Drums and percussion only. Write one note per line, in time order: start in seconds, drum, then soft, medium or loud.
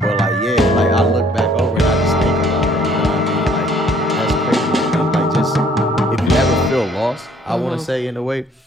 0.00 mid tom medium
0.19 mid tom medium
0.58 kick medium
0.58 snare medium
0.58 mid tom medium
0.78 floor tom medium
0.98 floor tom medium
1.38 floor tom medium
1.59 floor tom medium
1.80 kick medium
1.80 crash medium
2.21 kick medium
2.21 crash soft
2.43 crash soft
2.63 kick soft
2.63 crash soft
2.84 crash soft
3.05 kick medium
3.05 crash soft
3.26 crash soft
3.47 kick medium
3.47 crash soft
3.68 crash soft
3.88 kick medium
3.88 crash soft
4.10 crash soft
4.30 kick medium
4.30 crash soft
4.52 snare medium
4.74 snare medium
4.93 high tom medium
5.14 high tom medium
5.35 mid tom medium
5.55 mid tom loud
5.77 mid tom medium
5.98 mid tom loud
6.18 floor tom loud
6.30 kick loud
6.30 snare medium
6.30 crash loud